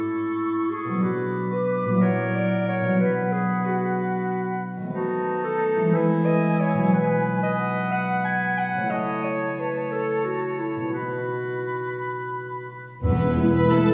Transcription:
Already playing: harp A2 A3 C#4 E4, clarinet E4, oboe A4, flute C#6
0.70 clarinet G#4
0.84 harp B2
0.89 harp F#3
0.93 harp B3
0.98 harp D4
1.02 clarinet F#4, oboe B4, flute D6
1.52 clarinet B4
1.83 harp A#2
1.88 harp F#3
1.92 harp E4
1.97 harp F#4
2.01 oboe A#4, clarinet C#5, flute F#5
2.35 clarinet D5
2.68 clarinet C#5
2.81 harp B2
2.86 harp F#3 D4
2.95 harp F#4
3.00 oboe B4, clarinet B4, flute F#5
3.32 clarinet G#4
3.66 clarinet F#4
4.77 harp D#3
4.81 harp A3
4.86 harp B3
4.90 harp B4
4.95 oboe D#4, clarinet F#4, flute A5
5.44 clarinet A4
5.76 harp E3
5.80 harp G#3
5.85 harp B3
5.89 harp B4
5.93 oboe E4, clarinet B4, flute G#5
6.25 clarinet D#5
6.60 clarinet C#5
6.73 harp B2
6.78 harp F#3
6.83 harp D#4
6.87 harp B4
6.93 oboe B4, clarinet B4
7.43 clarinet D#5
7.59 flute F#5
7.92 clarinet F#5
8.24 clarinet G#5
8.58 clarinet F#5
8.73 harp C#3
8.78 harp A3
8.82 harp E4
8.87 harp A4, clarinet D#5
8.91 oboe C#5, flute A5
9.24 clarinet C#5
9.60 clarinet B4
9.92 clarinet A4
10.25 clarinet F#4
10.59 clarinet E4
10.76 harp B2 B3
10.84 harp D#4
10.89 harp F#4
10.94 clarinet F#4, oboe B4, flute B5
13.03 double bass section E1, harp E2, cello section E2, timpani E2, violin section B3 B4, clarinet G#4, oboe B4, flute E6
13.19 harp G#4
13.36 viola section G#3 E4, harp E4, french horn section E4
13.54 harp G#4, violin section B4 B5
13.70 viola section G#3 E4, harp B3, violin section A4 A5
13.88 harp G#4

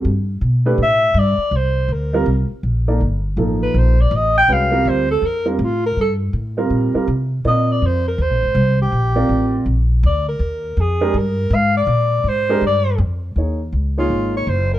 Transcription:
0.05 upright bass G2
0.41 upright bass B2
0.66 upright piano A3 D4 G4 B4
0.78 upright bass A2
0.83 alto saxophone E5
1.14 upright bass G2
1.19 alto saxophone D5
1.38 muted upright bass stroke
1.51 upright bass C2
1.56 alto saxophone C5
1.88 upright bass D2, alto saxophone A#4
2.13 upright piano G3 C4 F4 A#4
2.26 upright bass C2
2.50 muted upright bass stroke
2.63 upright bass A#1
2.88 upright piano A#3 D#4 A4 D5
3.00 upright bass G1
3.37 upright bass A1, upright piano F3 A#3 D#4 A4
3.63 alto saxophone B4
3.74 upright bass A#1, alto saxophone C5
4.01 alto saxophone D5
4.11 upright bass A1
4.16 alto saxophone D#5
4.38 alto saxophone G5
4.48 upright bass C2, upright piano G#3 C#4 F#4 B4
4.53 alto saxophone F5
4.71 upright piano G3 C4 F4 A#4
4.85 upright bass D2, alto saxophone C5
5.11 alto saxophone A4
5.22 upright bass F2
5.26 alto saxophone A#4
5.45 upright piano G3 C4 F4 A#4
5.49 alto saxophone D4
5.59 upright bass A2
5.64 alto saxophone F4
5.86 alto saxophone A#4
5.96 upright bass G2
6.01 alto saxophone A4
6.33 upright bass A2
6.57 upright piano G3 C4 F4 A#4
6.70 upright bass A#2
6.94 upright piano G3 C4 F4 A#4, muted upright bass stroke
7.07 upright bass C3
7.45 upright bass A#2, upright piano C4 F4 A#4 D5, alto saxophone D#5
7.72 alto saxophone D5
7.82 upright bass F2
7.86 alto saxophone C5
8.08 alto saxophone A#4
8.18 upright bass D#2
8.22 alto saxophone C5
8.30 upright bass A#1
8.43 upright bass G#1
8.55 upright bass C2
8.82 alto saxophone G4
8.92 upright bass A#1
9.16 upright piano C4 F4 A#4 D5
9.29 upright bass A1
9.66 upright bass A#1
10.03 upright bass D2, alto saxophone D5
10.29 alto saxophone A#4
10.39 upright bass D#2
10.77 upright bass F2, alto saxophone G#4
11.01 upright piano G#3 D4 G4 A#4
11.14 upright bass G2
11.18 alto saxophone A#4
11.50 upright bass G#2
11.55 alto saxophone F5
11.77 alto saxophone D5
11.87 upright bass A#2
12.24 upright bass G#2
12.29 alto saxophone C5
12.49 upright piano G#3 D4 G4 A#4
12.61 upright bass G2
12.67 alto saxophone D5
12.98 upright bass F2
13.36 upright bass D#2, upright piano A#3 D#4 G#4 C#5
13.72 upright bass C#2
13.98 upright piano A#3 D#4 G#4 C#5, alto saxophone F4
14.10 upright bass G#1
14.37 alto saxophone C#5
14.47 upright bass F#1, alto saxophone C5
14.74 alto saxophone A#4

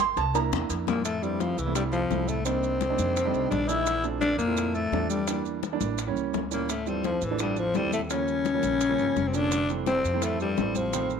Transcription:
Already playing: upright bass G1
0.00 grand piano C6, cowbell
0.17 upright bass C2, grand piano A5, cowbell, high bongo, maracas
0.34 grand piano A#3 D4 E4 A#5, cowbell, high bongo, high conga, maracas
0.52 upright bass E2, low bongo, high conga, maracas
0.70 upright bass F2, cowbell, high conga, maracas
0.87 baritone saxophone A#2, alto saxophone A#3, cowbell, low bongo, high conga, maracas
1.05 baritone saxophone A2, alto saxophone A3, high bongo, maracas
1.22 baritone saxophone G2, grand piano G3 A3 C4 E4, alto saxophone G3, high bongo, high conga, maracas
1.40 baritone saxophone F2, alto saxophone F3, high bongo, high conga, maracas
1.57 upright bass C2, baritone saxophone E2, alto saxophone E3, high bongo, high conga, maracas
1.66 grand piano G3 A3 C4 E4
1.75 baritone saxophone G2, alto saxophone G3, high bongo, maracas
1.92 baritone saxophone F2, alto saxophone F3, high conga, maracas
2.10 upright bass C2, grand piano G3 A3 C4 E4, high bongo, low bongo, high conga, maracas
2.27 baritone saxophone A2, alto saxophone A3, high bongo, high conga, maracas
2.44 baritone saxophone C3, grand piano G3 A#3 D4 D#4, alto saxophone C4, high bongo, high conga, maracas
2.63 high bongo, high conga, maracas
2.81 high bongo, high conga, maracas
2.90 grand piano G3 A#3 D4 D#4
2.98 upright bass F2, high bongo, high conga, maracas
3.16 high bongo, high conga, maracas
3.25 grand piano G3 A3 D4 D#4
3.34 upright bass C2, high conga, maracas
3.49 upright bass A#1, baritone saxophone D3, alto saxophone D4, high bongo, low bongo, high conga, maracas
3.67 baritone saxophone E3, grand piano G3 A3 D4 D#4, alto saxophone E4, high bongo, maracas
3.86 high bongo, high conga, maracas
4.04 grand piano F3 A3 C4 D4, high bongo, high conga, maracas
4.19 baritone saxophone D3, alto saxophone D4, high bongo, high conga, maracas
4.38 upright bass F2, baritone saxophone A#2, alto saxophone A#3, high bongo, high conga, maracas
4.47 grand piano F3 A3 C4 E4
4.57 high bongo, high conga, maracas
4.73 baritone saxophone A2, alto saxophone A3, high conga, maracas
4.92 upright bass E2, grand piano F3 A3 C4 D4, high bongo, low bongo, high conga, maracas
5.09 baritone saxophone G2, alto saxophone G3, high bongo, high conga, maracas
5.27 grand piano E3 G3 A#3 D4, high bongo, maracas
5.45 high bongo, high conga, maracas
5.63 high bongo, high conga, maracas
5.72 grand piano E3 G3 A#3 D4
5.80 upright bass A1, high bongo, high conga, maracas
5.98 high bongo, high conga, maracas
6.07 grand piano E3 G3 A#3 C#4
6.15 upright bass C#2, high conga, maracas
6.34 upright bass D2, high bongo, low bongo, high conga, maracas
6.51 baritone saxophone A#2, grand piano E3 G3 A#3 C#4, alto saxophone A#3, high bongo, high conga, maracas
6.69 baritone saxophone A2, alto saxophone A3, high bongo, high conga, maracas
6.86 baritone saxophone G2, grand piano E3 F3 A3 C4, alto saxophone G3, high bongo, high conga, maracas
7.04 baritone saxophone F2, alto saxophone F3, high bongo, high conga, maracas
7.21 upright bass A1, baritone saxophone E2, alto saxophone E3, high bongo, high conga, maracas
7.31 grand piano E3 F3 A3 D4
7.39 baritone saxophone G2, alto saxophone G3, high bongo, high conga, maracas
7.56 baritone saxophone F2, alto saxophone F3, high conga, maracas
7.74 upright bass D#2, baritone saxophone G2, grand piano E3 F3 A3 C4, alto saxophone G3, high bongo, low bongo, high conga, maracas
7.92 baritone saxophone A2, alto saxophone A3, high bongo, high conga, maracas
8.10 baritone saxophone C#3, grand piano F3 G3 A#3 C#4, alto saxophone C#4, high bongo, high conga, maracas
8.27 high bongo, high conga, maracas
8.45 high bongo, high conga, maracas
8.54 grand piano F3 G3 A#3 C#4
8.63 upright bass A#1, high bongo, high conga, maracas
8.81 high bongo, high conga, maracas
8.89 grand piano F3 G3 A#3 C#4
8.98 upright bass G1, high conga, maracas
9.16 upright bass F1, high bongo, low bongo, high conga, maracas
9.27 baritone saxophone C3, alto saxophone C4
9.33 baritone saxophone D3, grand piano F3 G3 A#3 C#4, alto saxophone D4, high bongo, maracas
9.52 high bongo, high conga, maracas
9.69 grand piano E3 G3 A3 C4, high bongo, high conga, maracas
9.86 baritone saxophone C3, alto saxophone C4, high bongo, high conga, maracas
10.04 upright bass F2, high bongo, maracas
10.13 grand piano E3 G3 A3 C4
10.22 baritone saxophone A2, alto saxophone A3, high bongo, high conga, maracas
10.40 baritone saxophone G2, alto saxophone G3, high conga, maracas
10.57 upright bass A1, grand piano E3 G3 A3 C4, high bongo, low bongo, high conga, maracas
10.75 baritone saxophone F2, alto saxophone F3, high bongo, high conga, maracas
10.93 grand piano D#3 G3 A3 C4, high bongo, high conga, maracas
11.10 high bongo, high conga, maracas

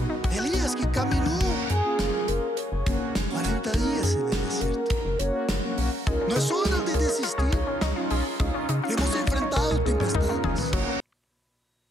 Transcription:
Already playing: analog polysynth B3 D#4 F#4, soft synth lead F#4
0.09 synth arpeggio sound D#4
0.24 analog synth bass B1, synth arpeggio sound F#4, kick, closed hi-hat
0.39 synth arpeggio sound F#5
0.53 analog synth bass B1, synth arpeggio sound F#3, analog polysynth B3 D#4 G#4, closed hi-hat
0.68 synth arpeggio sound B3
0.82 analog synth bass B1, synth arpeggio sound D#4, high tom
0.97 analog polysynth B3 D#4 F#4, synth arpeggio sound F#4, mid tom
1.11 analog synth bass B1, synth arpeggio sound F#5, mid tom
1.26 floor tom
1.41 analog synth bass F#1, analog polysynth A#3 C#4 F#4, soft synth lead A#4, kick, crash
1.70 analog synth bass F#2, soft synth lead G#4, closed hi-hat
1.84 analog polysynth A#3 C#4 F4
1.99 analog synth bass F#1, snare, closed hi-hat
2.28 analog synth bass F#1, soft synth lead A#4, closed hi-hat
2.57 soft synth lead C#5, closed hi-hat
2.72 analog synth bass F#1
2.86 analog synth bass F#1, analog polysynth A#3 C#4 F#4, kick, closed hi-hat
3.15 analog synth bass F#1, snare, closed hi-hat
3.30 analog polysynth A#3 C#4 F#4
3.44 analog synth bass F1, closed hi-hat
3.67 soft synth lead B4
3.74 analog synth bass F#1, analog polysynth A#3 C#4 D#4, soft synth lead A#4, kick, closed hi-hat
4.03 analog synth bass F#2, soft synth lead G#4, closed hi-hat
4.18 analog polysynth A#3 C#4 F#4
4.32 analog synth bass F#1, snare, closed hi-hat
4.61 analog synth bass F#1, soft synth lead A#4, closed hi-hat
4.90 kick, closed hi-hat
5.05 analog synth bass F#1
5.19 analog synth bass F#1, analog polysynth A#3 C#4 F#4, soft synth lead C#5, closed hi-hat
5.49 analog synth bass F#1, snare, closed hi-hat
5.63 analog polysynth A#3 C#4 F#4
5.78 analog synth bass B1, open hi-hat
6.07 analog synth bass C#2, synth arpeggio sound G#3, analog polysynth C#4 D#4 F4, soft synth lead A#4, kick, closed hi-hat
6.21 synth arpeggio sound C#4
6.36 analog synth bass C#3, synth arpeggio sound D#4, soft synth lead G#4, closed hi-hat
6.50 analog polysynth C#4 D#4 F4, synth arpeggio sound F4
6.65 analog synth bass C#2, snare, closed hi-hat
6.79 synth arpeggio sound G#3
6.94 analog synth bass C#2, synth arpeggio sound C#4, soft synth lead A#4, closed hi-hat
7.09 synth arpeggio sound D#4
7.23 synth arpeggio sound F4, soft synth lead C#5, closed hi-hat
7.38 analog synth bass C#2, synth arpeggio sound G#4
7.52 analog synth bass C#2, synth arpeggio sound G#3, analog polysynth C#4 D#4 F4, kick, closed hi-hat
7.67 synth arpeggio sound C#4
7.81 analog synth bass C#2, synth arpeggio sound D#4, snare, closed hi-hat
7.96 analog polysynth C#4 D#4 F4, synth arpeggio sound F4
8.10 analog synth bass B1, synth arpeggio sound G#4, open hi-hat
8.40 analog synth bass C#2, synth arpeggio sound G#3, analog polysynth C#4 D#4 F4, kick, closed hi-hat
8.54 synth arpeggio sound C#4
8.69 analog synth bass C#3, synth arpeggio sound D#4, closed hi-hat
8.84 analog polysynth C#4 D#4 F4, synth arpeggio sound F4
8.98 analog synth bass C#2, soft synth lead C#5, snare, clap, closed hi-hat
9.12 synth arpeggio sound G#3
9.27 analog synth bass C#2, synth arpeggio sound C#4, soft synth lead C#5, kick, closed hi-hat
9.42 synth arpeggio sound D#4
9.56 synth arpeggio sound F4, soft synth lead A#4, kick, high tom
9.71 analog synth bass C#2, synth arpeggio sound G#4, high tom
9.78 soft synth lead A#4
9.85 analog synth bass C#2, synth arpeggio sound G#3, analog polysynth C#4 D#4 F4, soft synth lead G#4
10.00 synth arpeggio sound C#4, mid tom
10.15 analog synth bass C#2, synth arpeggio sound D#4, soft synth lead A#4, mid tom
10.29 analog polysynth C#4 D#4 F4, synth arpeggio sound F4
10.44 analog synth bass F1, synth arpeggio sound G#4, floor tom
10.58 soft synth lead B4, floor tom
10.73 analog synth bass F#1, synth arpeggio sound F#3, analog polysynth A#3 C#4 F#4, soft synth lead C#5, kick, crash
10.87 synth arpeggio sound A#3

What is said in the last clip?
Elías que caminó 40 días en el desierto. No es hora de desistir. Hemos enfrentado tempestades.